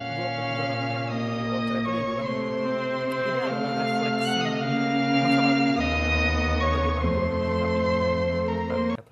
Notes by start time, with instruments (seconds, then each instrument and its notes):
Already playing: cello A#2, viola C#4, violin F5 F6
1.10 viola A#3, violin D#5 D#6
1.85 violin C#5 C#6
2.23 cello C3, viola A3, violin C5 C6
2.65 viola C4
3.09 viola C4
3.47 viola A3, violin F5 F6
4.24 violin F#5 F#6
4.41 violin D#5 D#6
4.58 violin F6
4.63 cello C#3, viola A#3, violin F5
5.78 cello D#2, viola B3, violin D#5 D#6
6.60 violin C#5 C#6
7.00 cello F2, viola A3, violin C5 C6
8.28 viola A3
8.48 violin A#4 A#5
8.69 viola A#3, violin C5 C6
8.90 violin C#5 C#6